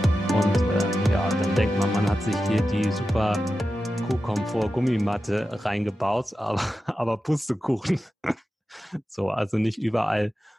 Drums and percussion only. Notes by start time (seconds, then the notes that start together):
0.04 kick, closed hi-hat
0.29 closed hi-hat
0.42 closed hi-hat
0.55 kick, closed hi-hat
0.80 closed hi-hat
0.93 closed hi-hat
1.05 kick, closed hi-hat
1.31 closed hi-hat
1.44 closed hi-hat
1.56 kick, closed hi-hat
1.82 closed hi-hat
1.95 closed hi-hat
2.07 kick, closed hi-hat
2.33 closed hi-hat
2.46 closed hi-hat
2.58 kick, closed hi-hat
2.84 closed hi-hat
2.96 closed hi-hat
3.09 kick, closed hi-hat
3.34 closed hi-hat
3.47 closed hi-hat
3.60 kick, closed hi-hat
3.85 closed hi-hat
3.98 closed hi-hat
4.11 kick, closed hi-hat
4.36 closed hi-hat
4.49 closed hi-hat
4.62 kick, closed hi-hat
4.87 closed hi-hat
5.00 closed hi-hat
5.12 kick, closed hi-hat
5.38 closed hi-hat
5.51 closed hi-hat
5.63 kick, closed hi-hat
5.89 closed hi-hat
6.02 closed hi-hat
6.14 kick, closed hi-hat
6.40 closed hi-hat
6.53 closed hi-hat
6.65 kick, closed hi-hat
6.90 closed hi-hat
7.03 closed hi-hat
7.16 kick, closed hi-hat
7.41 closed hi-hat
7.54 closed hi-hat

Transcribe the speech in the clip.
Und ähm, ja, dann denkt man, man hat sich hier die super Kuhkomfort-Gummimatte reingebaut, aber, aber Pustekuchen. so, also nicht überall,